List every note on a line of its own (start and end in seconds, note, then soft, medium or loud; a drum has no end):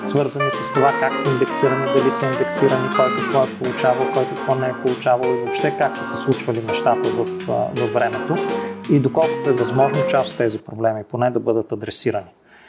0.00 0.15 A1 medium
0.00 0.13 G#3 medium
0.00 0.14 G#3 medium
0.00 0.13 C4 medium
0.00 0.14 D4 medium
0.00 0.14 F4 medium
0.00 0.14 G4 medium
0.16 0.51 G#1 medium
0.16 kick soft
0.16 ride medium
0.40 0.55 D5 loud
0.52 0.87 C2 medium
0.52 0.75 C5 medium
0.52 kick soft
0.52 snare medium
0.52 hi-hat pedal medium
0.52 ride medium
0.74 1.21 A#3 medium
0.74 1.22 C4 medium
0.74 1.22 C#4 medium
0.74 1.22 F4 medium
0.74 0.91 A4 loud
0.74 1.22 A#4 medium
0.74 kick medium
0.74 ride soft
0.88 1.23 D#2 medium
0.88 1.10 A#4 loud
0.88 kick soft
0.88 ride medium
1.10 1.23 D#3 medium
1.10 1.23 C#4 medium
1.10 1.23 G4 medium
1.10 1.28 G#4 loud
1.10 1.24 C5 medium
1.24 1.36 C#2 medium
1.24 1.52 F4 medium
1.24 kick soft
1.24 snare medium
1.24 hi-hat pedal medium
1.24 ride medium
1.36 1.48 A#1 medium
1.47 1.59 G1 medium
1.47 1.60 E3 medium
1.47 1.60 A#3 medium
1.47 1.60 C#4 medium
1.47 1.67 D#4 medium
1.47 ride medium
1.60 1.81 C2 medium
1.60 2.15 A#3 medium
1.60 2.16 C4 medium
1.60 2.15 C#4 medium
1.60 2.16 E4 medium
1.60 2.16 G4 medium
1.60 kick soft
1.65 1.86 E4 loud
1.82 1.89 C2 soft
1.82 2.02 C#4 medium
1.96 2.08 E2 medium
1.96 kick soft
1.96 snare medium
1.96 hi-hat pedal medium
1.96 ride medium
2.00 2.21 A#3 medium
2.08 2.21 C2 medium
2.20 2.32 A#1 medium
2.20 2.37 C4 medium
2.20 ride soft
2.33 2.68 F2 medium
2.33 2.60 D4 medium
2.33 kick soft
2.33 ride medium
2.55 2.67 D#3 medium
2.55 2.68 G#3 medium
2.55 3.03 G#3 medium
2.55 2.68 C4 medium
2.55 3.03 C4 medium
2.55 3.03 D#4 medium
2.55 2.74 D#4 medium
2.55 3.04 F4 medium
2.55 3.04 G4 medium
2.55 snare soft
2.68 3.04 G#2 medium
2.68 kick soft
2.68 snare medium
2.68 hi-hat pedal medium
2.68 ride medium
2.73 2.94 F4 loud
2.91 3.39 G#4 loud
2.91 ride medium
3.04 3.40 A#2 medium
3.04 3.26 G#3 medium
3.04 3.26 D4 medium
3.04 3.26 G4 medium
3.16 snare medium
3.29 snare medium
3.40 3.76 G2 medium
3.40 snare medium
3.40 hi-hat pedal medium
3.64 4.11 D#3 medium
3.64 4.11 A#3 medium
3.64 4.11 C4 medium
3.64 4.11 C#4 medium
3.64 4.11 F4 medium
3.64 4.12 G4 medium
3.64 kick medium
3.64 crash medium
3.77 4.13 D#2 medium
3.77 4.00 A#4 medium
3.77 kick soft
4.00 4.46 G4 medium
4.00 ride soft
4.14 4.25 C#2 medium
4.14 kick soft
4.14 snare medium
4.14 hi-hat pedal medium
4.14 ride medium
4.24 4.37 A#1 medium
4.36 4.48 G1 medium
4.36 4.84 A#3 medium
4.36 4.84 C4 medium
4.36 4.84 C#4 medium
4.36 4.84 F4 medium
4.36 4.84 G4 medium
4.36 snare soft
4.36 ride soft
4.50 4.85 A#1 medium
4.50 kick soft
4.50 ride medium
4.86 5.21 C2 medium
4.86 kick soft
4.86 snare medium
4.86 hi-hat pedal soft
4.86 ride medium
5.22 5.57 G1 medium
5.22 5.45 A#4 medium
5.22 kick soft
5.22 ride medium
5.47 5.92 G4 medium
5.58 5.94 G#1 medium
5.58 kick soft
5.58 snare medium
5.58 hi-hat pedal medium
5.58 ride medium
5.82 6.29 A#3 medium
5.82 6.29 C4 medium
5.82 6.29 C#4 medium
5.82 6.29 F4 medium
5.82 6.30 G4 medium
5.82 ride soft
5.95 6.30 A#1 medium
5.95 kick soft
5.95 ride medium
6.31 6.66 C2 medium
6.31 kick soft
6.31 snare medium
6.31 hi-hat pedal medium
6.31 ride medium
6.54 ride soft
6.67 7.03 D#2 medium
6.67 7.22 A#3 medium
6.67 7.22 C4 medium
6.67 7.22 D#4 medium
6.67 7.22 F#4 medium
6.67 6.90 A#4 medium
6.67 kick soft
6.67 ride medium
6.92 7.37 F#4 medium
7.04 7.39 F2 medium
7.04 kick soft
7.04 snare medium
7.04 hi-hat pedal medium
7.04 ride medium
7.27 ride soft
7.40 7.75 F#2 medium
7.40 kick soft
7.40 ride medium
7.76 8.11 G#2 medium
7.76 7.99 G#4 medium
7.76 kick soft
7.76 snare medium
7.76 hi-hat pedal soft
7.76 ride medium
7.99 8.35 F#4 medium
7.99 ride soft
8.11 8.47 D#2 medium
8.11 8.66 A#3 medium
8.11 8.66 C4 medium
8.11 8.66 C#4 medium
8.11 8.67 F4 medium
8.11 8.67 G4 medium
8.11 kick soft
8.11 ride medium
8.36 8.48 G4 medium
8.36 snare medium
8.48 8.84 G2 medium
8.48 8.71 A#4 medium
8.48 kick soft
8.48 snare medium
8.48 hi-hat pedal medium
8.48 ride medium
8.84 9.20 A#2 medium
8.84 kick soft
8.84 ride medium
9.21 9.56 C3 medium
9.21 9.44 A#4 medium
9.21 kick soft
9.21 snare medium
9.21 hi-hat pedal medium
9.21 ride medium
9.44 9.78 F#4 medium
9.44 ride soft
9.57 9.92 G#2 medium
9.57 10.12 A#3 medium
9.57 10.12 C4 medium
9.57 10.12 D#4 medium
9.57 10.12 F4 medium
9.57 10.12 F#4 medium
9.57 kick soft
9.57 ride medium
9.81 9.94 G#4 medium
9.93 10.28 F#2 medium
9.93 10.17 C5 medium
9.93 kick soft
9.93 snare medium
9.93 hi-hat pedal medium
9.93 ride medium
10.17 snare medium
10.17 ride soft
10.30 10.50 D#2 medium
10.30 kick soft
10.30 ride medium
10.52 10.59 D#2 soft